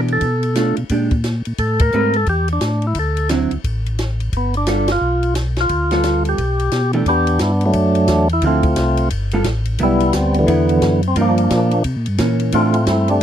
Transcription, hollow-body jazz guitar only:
0, 0, Header, 1, 2, 480
1, 0, Start_track
1, 0, Tempo, 342075
1, 310, Time_signature, 4, 2, 24, 8
1, 18557, End_track
2, 0, Start_track
2, 0, Title_t, "Hollow-body jazz guitar"
2, 0, Program_c, 0, 26
2, 0, Note_on_c, 0, 52, 53
2, 0, Note_on_c, 0, 59, 51
2, 0, Note_on_c, 0, 62, 54
2, 0, Note_on_c, 0, 67, 56
2, 305, Note_off_c, 0, 52, 0
2, 310, Note_off_c, 0, 59, 0
2, 312, Note_off_c, 0, 67, 0
2, 313, Note_off_c, 0, 62, 0
2, 782, Note_on_c, 0, 57, 53
2, 794, Note_on_c, 0, 62, 51
2, 802, Note_on_c, 0, 65, 54
2, 1060, Note_off_c, 0, 57, 0
2, 1066, Note_off_c, 0, 62, 0
2, 1069, Note_off_c, 0, 65, 0
2, 1275, Note_on_c, 0, 56, 51
2, 1286, Note_on_c, 0, 62, 58
2, 1290, Note_on_c, 0, 67, 55
2, 1547, Note_off_c, 0, 56, 0
2, 1553, Note_off_c, 0, 62, 0
2, 1555, Note_off_c, 0, 67, 0
2, 2718, Note_on_c, 0, 57, 54
2, 2722, Note_on_c, 0, 60, 60
2, 2729, Note_on_c, 0, 67, 59
2, 2735, Note_on_c, 0, 71, 71
2, 2991, Note_off_c, 0, 57, 0
2, 2993, Note_off_c, 0, 60, 0
2, 2997, Note_off_c, 0, 67, 0
2, 3000, Note_off_c, 0, 71, 0
2, 4628, Note_on_c, 0, 50, 52
2, 4642, Note_on_c, 0, 54, 59
2, 4643, Note_on_c, 0, 60, 65
2, 4644, Note_on_c, 0, 64, 57
2, 4908, Note_off_c, 0, 50, 0
2, 4914, Note_off_c, 0, 54, 0
2, 4915, Note_off_c, 0, 60, 0
2, 4916, Note_off_c, 0, 64, 0
2, 6562, Note_on_c, 0, 55, 54
2, 6567, Note_on_c, 0, 65, 66
2, 6568, Note_on_c, 0, 59, 58
2, 6572, Note_on_c, 0, 69, 61
2, 6835, Note_off_c, 0, 55, 0
2, 6837, Note_off_c, 0, 65, 0
2, 6838, Note_off_c, 0, 59, 0
2, 6840, Note_off_c, 0, 69, 0
2, 8306, Note_on_c, 0, 55, 50
2, 8308, Note_on_c, 0, 59, 58
2, 8317, Note_on_c, 0, 65, 55
2, 8318, Note_on_c, 0, 69, 58
2, 8927, Note_off_c, 0, 55, 0
2, 8928, Note_off_c, 0, 59, 0
2, 8933, Note_off_c, 0, 65, 0
2, 8933, Note_off_c, 0, 69, 0
2, 9729, Note_on_c, 0, 52, 62
2, 9742, Note_on_c, 0, 57, 64
2, 9742, Note_on_c, 0, 62, 60
2, 9754, Note_on_c, 0, 67, 65
2, 9896, Note_off_c, 0, 52, 0
2, 9902, Note_off_c, 0, 57, 0
2, 9902, Note_off_c, 0, 62, 0
2, 9908, Note_off_c, 0, 67, 0
2, 11835, Note_on_c, 0, 50, 56
2, 11836, Note_on_c, 0, 53, 62
2, 11845, Note_on_c, 0, 60, 58
2, 11848, Note_on_c, 0, 64, 65
2, 12105, Note_off_c, 0, 50, 0
2, 12106, Note_off_c, 0, 53, 0
2, 12110, Note_off_c, 0, 60, 0
2, 12112, Note_off_c, 0, 64, 0
2, 13097, Note_on_c, 0, 55, 69
2, 13101, Note_on_c, 0, 59, 66
2, 13109, Note_on_c, 0, 65, 73
2, 13114, Note_on_c, 0, 69, 74
2, 13255, Note_off_c, 0, 55, 0
2, 13257, Note_off_c, 0, 59, 0
2, 13261, Note_off_c, 0, 65, 0
2, 13263, Note_off_c, 0, 69, 0
2, 13747, Note_on_c, 0, 54, 62
2, 13750, Note_on_c, 0, 59, 58
2, 13764, Note_on_c, 0, 64, 61
2, 14019, Note_off_c, 0, 54, 0
2, 14020, Note_off_c, 0, 59, 0
2, 14028, Note_off_c, 0, 64, 0
2, 14690, Note_on_c, 0, 54, 66
2, 14703, Note_on_c, 0, 59, 67
2, 14704, Note_on_c, 0, 64, 67
2, 15419, Note_off_c, 0, 54, 0
2, 15425, Note_off_c, 0, 59, 0
2, 15425, Note_off_c, 0, 64, 0
2, 15664, Note_on_c, 0, 53, 59
2, 15672, Note_on_c, 0, 58, 65
2, 15679, Note_on_c, 0, 62, 61
2, 16385, Note_off_c, 0, 53, 0
2, 16389, Note_off_c, 0, 58, 0
2, 16392, Note_off_c, 0, 62, 0
2, 17099, Note_on_c, 0, 52, 49
2, 17105, Note_on_c, 0, 58, 51
2, 17119, Note_on_c, 0, 61, 56
2, 17561, Note_off_c, 0, 52, 0
2, 17578, Note_on_c, 0, 52, 56
2, 17584, Note_off_c, 0, 58, 0
2, 17589, Note_off_c, 0, 61, 0
2, 17592, Note_on_c, 0, 57, 64
2, 17594, Note_on_c, 0, 62, 76
2, 17852, Note_off_c, 0, 52, 0
2, 17859, Note_off_c, 0, 57, 0
2, 17860, Note_off_c, 0, 62, 0
2, 18557, End_track
0, 0, End_of_file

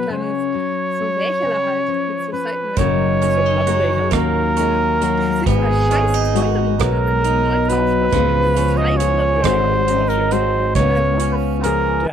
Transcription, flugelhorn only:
0, 0, Header, 1, 2, 480
1, 0, Start_track
1, 0, Tempo, 894188
1, 47, Time_signature, 6, 3, 24, 8
1, 3888, Tempo, 879765
1, 6525, End_track
2, 0, Start_track
2, 0, Title_t, "Flugelhorn"
2, 0, Program_c, 0, 56
2, 0, Note_on_c, 0, 71, 77
2, 57, Note_off_c, 0, 71, 0
2, 70, Note_on_c, 0, 73, 92
2, 1232, Note_off_c, 0, 73, 0
2, 1248, Note_on_c, 0, 71, 69
2, 1496, Note_on_c, 0, 73, 95
2, 1504, Note_off_c, 0, 71, 0
2, 2215, Note_off_c, 0, 73, 0
2, 2218, Note_on_c, 0, 70, 98
2, 2912, Note_off_c, 0, 70, 0
2, 2942, Note_on_c, 0, 68, 107
2, 3486, Note_off_c, 0, 68, 0
2, 3649, Note_on_c, 0, 70, 101
2, 4131, Note_on_c, 0, 71, 111
2, 4139, Note_off_c, 0, 70, 0
2, 4723, Note_on_c, 0, 75, 92
2, 4731, Note_off_c, 0, 71, 0
2, 4831, Note_on_c, 0, 73, 110
2, 4839, Note_off_c, 0, 75, 0
2, 5082, Note_on_c, 0, 72, 102
2, 5090, Note_off_c, 0, 73, 0
2, 5440, Note_on_c, 0, 70, 87
2, 5449, Note_off_c, 0, 72, 0
2, 5570, Note_on_c, 0, 72, 86
2, 5578, Note_off_c, 0, 70, 0
2, 5801, Note_off_c, 0, 72, 0
2, 5804, Note_on_c, 0, 73, 102
2, 6115, Note_off_c, 0, 73, 0
2, 6284, Note_on_c, 0, 70, 91
2, 6525, Note_off_c, 0, 70, 0
2, 6525, End_track
0, 0, End_of_file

